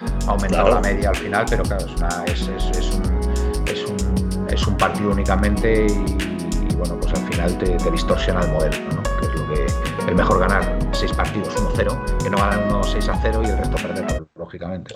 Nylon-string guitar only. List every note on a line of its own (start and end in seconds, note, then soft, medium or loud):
0.00 0.48 F#3 medium
0.00 0.49 A#3 medium
0.00 0.50 C#4 medium
0.00 0.50 E4 medium
0.00 0.50 C#5 medium
0.49 2.37 F#3 medium
0.49 2.38 B3 medium
0.49 2.39 D#4 medium
0.54 2.39 E4 medium
0.54 2.40 G#4 loud
2.40 3.00 F#3 medium
2.40 3.01 B3 medium
2.40 3.02 D#4 medium
2.40 3.02 E4 medium
2.40 3.02 C#5 medium
3.01 4.89 F#3 medium
3.01 4.91 B3 medium
3.01 4.91 C#4 medium
3.06 4.92 D#4 medium
3.06 4.93 G#4 loud
4.92 5.53 F#3 medium
4.92 5.54 B3 medium
4.92 5.54 C#4 medium
4.92 5.55 D#4 medium
4.92 5.55 C#5 medium
5.54 7.11 F#3 medium
5.54 7.12 B3 medium
5.54 7.13 D#4 medium
5.59 7.14 E4 medium
5.59 7.15 G#4 loud
7.14 7.75 F#3 medium
7.14 7.75 B3 medium
7.14 7.76 D#4 medium
7.14 7.76 E4 medium
7.14 7.77 B4 medium
7.78 8.06 F#3 medium
7.78 8.07 B3 medium
7.78 8.07 D#4 medium
7.78 8.08 E4 medium
7.78 8.08 C#5 medium
8.08 9.95 F#3 medium
8.08 9.96 A#3 medium
8.08 9.97 C#4 medium
8.13 9.98 E4 medium
8.13 9.99 G#4 loud
9.99 10.58 F#3 medium
9.99 10.60 A#3 medium
9.99 10.60 C#4 medium
9.99 10.60 E4 medium
9.99 10.61 C#5 medium
10.59 12.47 F#3 loud
10.59 12.48 B3 medium
10.59 12.49 D#4 medium
10.64 12.50 E4 medium
10.64 12.51 G#4 loud
12.51 13.11 F#3 medium
12.51 13.12 B3 medium
12.51 13.12 D#4 medium
12.51 13.13 E4 medium
12.51 13.13 C#5 medium
13.12 14.19 F#3 medium
13.12 14.19 B3 medium
13.12 14.19 C#4 medium
13.17 14.19 D#4 medium
13.17 14.19 G#4 loud